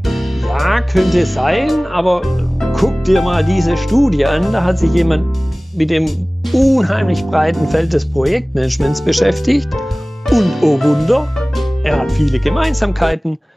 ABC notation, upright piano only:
X:1
M:4/4
L:1/8
Q:"Swing" 1/4=110
K:C
V:1 name="Upright piano"
[G_B] [Ac] [Bd] [ce]2 [df] [Bd]2 | [Gc] [ce]2 [eg]2 [Ac]2 [_Bd] | [ce]3 z4 z | z8 |
[^FA] [GB]2 [Ac]2 [Bd]2 [ce]- | [ce] [_Bd] [Gc] B2 [Ac]2 [G=B] |]
V:2 name="Upright piano"
[C,G,_B,E] z2 [C,G,B,E]3 z2 | z [C,G,_B,E]3 z4 | z [C,G,_B,E]3 z4 | z [D,G,B,F]2 [D,G,B,F] z4 |
z6 [D,A,C^F]2 | z3 [E,_B,CG] z4 |]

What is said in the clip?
ja, könnte sein, aber guck dir mal diese Studie an. Da hat sich jemand mit dem unheimlich breiten Feld des Projektmanagements beschäftigt. Und oh Wunder, er hat viele Gemeinsamkeiten